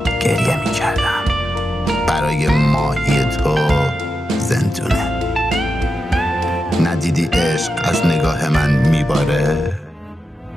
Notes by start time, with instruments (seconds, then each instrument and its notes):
0.04 upright bass A#1, steel-string acoustic guitar A#2 F3 A#3 D4 F4 A#4, clean electric guitar F5, kick, ride
0.34 steel-string acoustic guitar A#3 D4 F4 A#4, clean electric guitar E5, ride
0.64 steel-string acoustic guitar A#2 F3 A#3 D4 F4 A#4, snare, ride
0.94 steel-string acoustic guitar A#3 D4 F4 A#4, clean electric guitar D5, kick, ride
1.24 upright bass F1, steel-string acoustic guitar A#3 D4 F4 A#4, kick, ride
1.30 clean electric guitar D5
1.55 steel-string acoustic guitar A#3 D4 F4 A#4, ride
1.85 steel-string acoustic guitar A#2 F3 A#3 D4 F4 A#4, snare, ride
1.89 clean electric guitar A#4
2.17 ride
2.46 upright bass A1, steel-string acoustic guitar A2 F3 G3 C4 F4 A4, clean electric guitar C5, kick, ride
2.77 steel-string acoustic guitar G3 C4 F4 A4, ride
2.96 clean electric guitar F5
3.07 steel-string acoustic guitar A2 F3 G3 C4 F4 A4, clean electric guitar F5, snare, ride
3.38 steel-string acoustic guitar G3 C4 F4 A4, kick, ride
3.57 clean electric guitar G5
3.68 upright bass F2, steel-string acoustic guitar G3 C4 F4 A4, clean electric guitar F5, kick, ride
3.99 steel-string acoustic guitar G3 C4 F4 A4, ride
4.28 steel-string acoustic guitar A2 F3 G3 C4 F4 A4, snare, ride
4.61 ride
4.90 upright bass A1, steel-string acoustic guitar A2 F3 G3 C4 F4 A4, clean electric guitar F5, kick, ride
5.20 steel-string acoustic guitar G3 C4 F4 A4, ride
5.36 clean electric guitar A5
5.51 steel-string acoustic guitar A2 F3 G3 C4 F4 A4, clean electric guitar G5, snare, ride
5.81 steel-string acoustic guitar G3 C4 F4 A4, kick, ride
6.11 upright bass F2, steel-string acoustic guitar G3 C4 F4 A4, clean electric guitar A5, kick, ride
6.41 steel-string acoustic guitar G3 C4 F4 A4, ride
6.72 steel-string acoustic guitar A2 F3 G3 C4 F4 A4, clean electric guitar G5, snare, ride
7.03 ride
7.31 upright bass A#1, steel-string acoustic guitar A#2 F3 A#3 D4 F4 A#4, clean electric guitar G5, kick, ride
7.62 steel-string acoustic guitar A#3 D4 F4 A#4, ride
7.77 clean electric guitar F5
7.92 steel-string acoustic guitar A#2 F3 A#3 D4 F4 A#4, clean electric guitar F5, snare, ride
8.22 steel-string acoustic guitar A#3 D4 F4 A#4, kick, ride
8.53 upright bass F1, steel-string acoustic guitar A#3 D4 F4 A#4, clean electric guitar D5, kick, ride
8.83 steel-string acoustic guitar A#3 D4 F4 A#4, ride
9.14 steel-string acoustic guitar A#2 F3 A#3 D4 F4 A#4, snare, ride
9.45 ride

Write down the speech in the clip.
گریه می‌کردم. برای ماهی تو زندونه. ندیدی عشق از نگاه من میباره؟